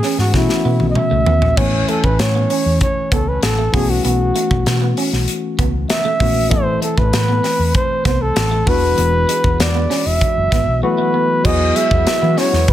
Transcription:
Already playing: E3 A3 B3 C#4 G#4 G#5
0.03 C#4, snare, open hi-hat
0.18 G#2 F#4, snare
0.32 E3 A3 B3 C#4 E4 F#4, kick, snare
0.49 snare
0.65 B2 B3
0.80 B1, high tom
0.90 D#5
0.95 E5, muted clean electric guitar stroke, mid tom
1.11 C#2 A3
1.26 D#2 B3, floor tom
1.42 A#1, floor tom
1.56 A1 E3 A3 B3 C#4 C#5 G#5, kick, crash
1.88 A3 A4, closed hi-hat
2.04 A1 B4, muted clean electric guitar stroke, kick
2.19 A2 C#5, muted clean electric guitar stroke, snare, closed hi-hat
2.35 B3
2.50 C#4, open hi-hat
2.66 E2
2.81 C#5, kick, closed hi-hat
3.12 C#2 B3 A4, kick, closed hi-hat
3.28 B4
3.43 A1 A4, muted clean electric guitar stroke, snare, closed hi-hat
3.59 A3
3.72 B1 E3 A3 B3 C#4 F#4 G#4, kick, open hi-hat
3.90 F#4
4.05 B1 B3 F#4, closed hi-hat
4.36 A3, closed hi-hat
4.51 B1, muted clean electric guitar stroke, kick
4.66 B2, muted clean electric guitar stroke, snare, closed hi-hat
4.82 B3
4.97 C#4, open hi-hat
5.13 B1, snare
5.28 closed hi-hat
5.59 C#2 B3, kick, closed hi-hat
5.90 E5, muted clean electric guitar stroke, snare, closed hi-hat
6.05 A3
6.20 A#1 E3 A3 B3 C#4 F#4, kick, open hi-hat
6.49 A1 E3 A3 B3 C4 A4 C5, kick, closed hi-hat
6.82 A3 A4, closed hi-hat
6.97 A1 B4, muted clean electric guitar stroke, kick
7.13 A2, muted clean electric guitar stroke, snare, closed hi-hat
7.28 B3
7.44 C4, snare, open hi-hat
7.59 E2
7.74 C5, kick, closed hi-hat
8.05 C2 B3 C5, kick, snare, closed hi-hat
8.22 A4
8.36 A1, muted clean electric guitar stroke, snare, closed hi-hat
8.51 A3
8.65 E1 E3 G3 B3 D4 F#4 B4, kick, open hi-hat
8.73 G#3
8.98 E1 B3, closed hi-hat
9.29 G#3, closed hi-hat
9.44 E1, muted clean electric guitar stroke, kick
9.60 E2 D5, muted clean electric guitar stroke, snare, closed hi-hat
9.75 B3
9.90 C#4, snare, open hi-hat
10.06 E1 E5
10.21 kick, closed hi-hat
10.37 F#1
10.52 G#1 B3, kick, snare, closed hi-hat
10.68 B1
10.82 E3 F#3 A3 B3 F#4 B4, muted clean electric guitar stroke
10.98 A3
11.14 B3
11.43 E2 F#3 G#3 B3 E4 F#4 G#4 D#5, kick, crash
11.76 G#3 E5, closed hi-hat
11.91 E2, muted clean electric guitar stroke, kick
12.07 muted fingered electric bass stroke, muted clean electric guitar stroke, snare, closed hi-hat
12.22 E3 B3
12.37 C#4 C#5, snare, open hi-hat
12.53 E2, snare
12.68 F#2, kick, closed hi-hat

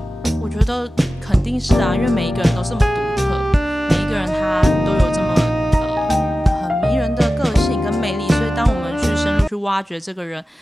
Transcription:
Already playing: G#1 C3 F3 A#3 D#4
0.25 D#2, closed hi-hat
0.61 kick, closed hi-hat, shaker
0.98 F1, snare, closed hi-hat
1.34 F#1, kick, shaker
1.69 G1 C3 F3 A#3 D5, kick, closed hi-hat
2.07 shaker
2.31 A#1
2.44 A#1, snare, closed hi-hat
2.80 G#4, kick, closed hi-hat, shaker
3.17 C2 G4, closed hi-hat
3.54 D4, kick, shaker
3.90 G1, snare, closed hi-hat
4.22 D4
4.26 D#4, shaker
4.62 G1 C3 F3 A#3 D#4, kick, closed hi-hat
5.00 kick, shaker
5.23 A#1
5.36 A#1, snare, closed hi-hat
5.72 A#5, kick, closed hi-hat, shaker
5.97 G#5
6.09 D2 G5, closed hi-hat
6.46 G5, kick, closed hi-hat, shaker
6.70 F5
6.83 C2 D#5
7.19 D2 D5, snare
7.44 snare
7.54 D#2 D3 G3 C4 F4, kick, closed hi-hat
7.92 shaker
8.29 D2 D4, snare, closed hi-hat
8.65 C4, kick, shaker
8.92 D4
9.03 D#2, closed hi-hat
9.39 D#4, kick, closed hi-hat, shaker

